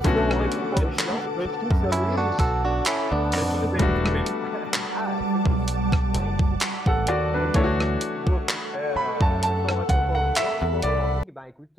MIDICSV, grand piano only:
0, 0, Header, 1, 2, 480
1, 0, Start_track
1, 0, Key_signature, 2, "minor"
1, 0, Tempo, 937500
1, 24, Time_signature, 4, 2, 24, 8
1, 5751, End_track
2, 0, Start_track
2, 0, Title_t, "Grand piano"
2, 0, Program_c, 0, 0
2, 0, Control_c, 0, 64, 127
2, 20, Note_on_c, 0, 50, 80
2, 25, Note_on_c, 0, 57, 73
2, 30, Note_on_c, 0, 59, 77
2, 34, Note_on_c, 0, 61, 77
2, 37, Note_on_c, 0, 66, 90
2, 1922, Note_off_c, 0, 50, 0
2, 1924, Note_off_c, 0, 57, 0
2, 1926, Note_off_c, 0, 59, 0
2, 1928, Note_off_c, 0, 61, 0
2, 1930, Note_off_c, 0, 66, 0
2, 1939, Note_on_c, 0, 55, 77
2, 1942, Note_on_c, 0, 57, 71
2, 1947, Note_on_c, 0, 59, 73
2, 1951, Control_c, 0, 64, 0
2, 1951, Note_on_c, 0, 62, 73
2, 1956, Note_on_c, 0, 66, 87
2, 2056, Control_c, 0, 64, 127
2, 3367, Note_off_c, 0, 62, 0
2, 3369, Note_off_c, 0, 66, 0
2, 3518, Note_on_c, 0, 78, 72
2, 3522, Note_on_c, 0, 69, 56
2, 3621, Note_off_c, 0, 78, 0
2, 3623, Note_off_c, 0, 69, 0
2, 3627, Note_on_c, 0, 74, 74
2, 3630, Note_on_c, 0, 66, 62
2, 3748, Note_off_c, 0, 74, 0
2, 3750, Note_off_c, 0, 66, 0
2, 3758, Note_on_c, 0, 71, 65
2, 3761, Note_on_c, 0, 62, 54
2, 3841, Note_off_c, 0, 55, 0
2, 3843, Note_off_c, 0, 57, 0
2, 3845, Note_off_c, 0, 59, 0
2, 3861, Note_on_c, 0, 52, 75
2, 3865, Note_on_c, 0, 57, 75
2, 3866, Note_off_c, 0, 62, 0
2, 3869, Control_c, 0, 64, 0
2, 3870, Note_on_c, 0, 73, 72
2, 3874, Note_on_c, 0, 62, 71
2, 3877, Note_on_c, 0, 64, 72
2, 3906, Note_off_c, 0, 64, 0
2, 3910, Note_on_c, 0, 66, 89
2, 3972, Control_c, 0, 64, 127
2, 3984, Note_off_c, 0, 71, 0
2, 4590, Note_on_c, 0, 83, 73
2, 4708, Note_off_c, 0, 83, 0
2, 4720, Note_on_c, 0, 81, 72
2, 4820, Note_off_c, 0, 81, 0
2, 4829, Note_on_c, 0, 81, 74
2, 5050, Note_off_c, 0, 81, 0
2, 5067, Note_on_c, 0, 78, 73
2, 5186, Note_off_c, 0, 78, 0
2, 5196, Note_on_c, 0, 78, 78
2, 5297, Note_off_c, 0, 78, 0
2, 5307, Note_on_c, 0, 76, 83
2, 5529, Note_off_c, 0, 76, 0
2, 5547, Note_on_c, 0, 74, 76
2, 5751, Note_off_c, 0, 52, 0
2, 5751, Note_off_c, 0, 57, 0
2, 5751, Note_off_c, 0, 62, 0
2, 5751, Note_off_c, 0, 66, 0
2, 5751, Note_off_c, 0, 73, 0
2, 5751, Note_off_c, 0, 74, 0
2, 5751, End_track
0, 0, End_of_file